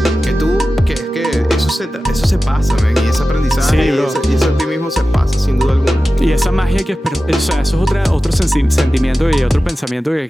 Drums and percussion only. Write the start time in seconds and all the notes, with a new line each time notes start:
0.05 snare
0.23 closed hi-hat
0.60 closed hi-hat, low woodblock
0.78 kick
0.96 closed hi-hat
1.25 closed hi-hat, low woodblock
1.33 closed hi-hat
1.51 snare
1.69 closed hi-hat, low woodblock
2.05 closed hi-hat, low woodblock
2.24 kick
2.42 closed hi-hat
2.70 closed hi-hat, low woodblock
2.78 kick, closed hi-hat
2.96 snare
3.15 closed hi-hat
3.51 closed hi-hat, low woodblock
3.69 kick
4.15 closed hi-hat, low woodblock
4.24 closed hi-hat
4.42 snare
4.60 closed hi-hat, low woodblock
4.96 closed hi-hat, low woodblock
5.14 kick
5.33 closed hi-hat
5.61 closed hi-hat, low woodblock
5.69 kick
5.87 snare
6.05 closed hi-hat
6.42 closed hi-hat, low woodblock
6.78 closed hi-hat
7.06 closed hi-hat, low woodblock
7.15 closed hi-hat
7.33 snare
7.51 closed hi-hat, low woodblock
7.87 closed hi-hat, low woodblock
8.05 kick, closed hi-hat
8.24 closed hi-hat
8.33 kick
8.42 closed hi-hat
8.52 low woodblock
8.78 snare, closed hi-hat
8.97 closed hi-hat
9.15 closed hi-hat
9.33 closed hi-hat, low woodblock
9.38 closed hi-hat
9.51 kick, closed hi-hat
9.69 closed hi-hat
9.87 closed hi-hat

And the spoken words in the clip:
que tú que es que eso se, eso se pasa, man, y ese aprendizaje y, ese, y, ese, optimismo se pasa, sin duda alguna. Y esa magia que, o sea, eso es otra, otro sentimiento y otro pensamiento que,